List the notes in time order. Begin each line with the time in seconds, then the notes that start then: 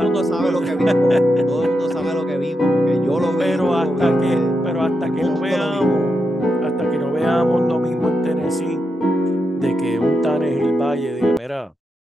Already playing: F#3
0.00 B3 E4 G#4
0.37 F#3 C#4 D#4 B4
0.78 B2 D#3 F#3 C#4 D#4 B4
1.59 F#3 C#4 D#4 B4
1.99 F#3 C#4 D#4 B4
2.59 B2 D#3 F#3 C#4 D#4 B4
3.18 F#3 C#4 D#4 B4
3.59 F#3 C4 D#4 G#4
3.99 C3 D#3 F#3 C4 D#4 G#4
4.79 F#3 C4 D#4 G#4
5.20 F#3 C4 D#4 G#4
5.80 C3 D#3 F#3 C4 D#4 G#4
6.40 F#3 B3 D#4 A4
6.80 F#3 B3 D#4 A4
7.20 B2 D#3 F#3 B3 D#4 A4
8.00 F#3 B3 D#4 A4
8.41 F#3 C#4 E4 A#4
9.01 F#3 C#4 E4 A#4
9.60 F#3 C#4 E4 A#4
9.99 F#3 B3 E4 G#4
10.59 B3 E4 G#4
11.20 F#3 B3 E4 G#4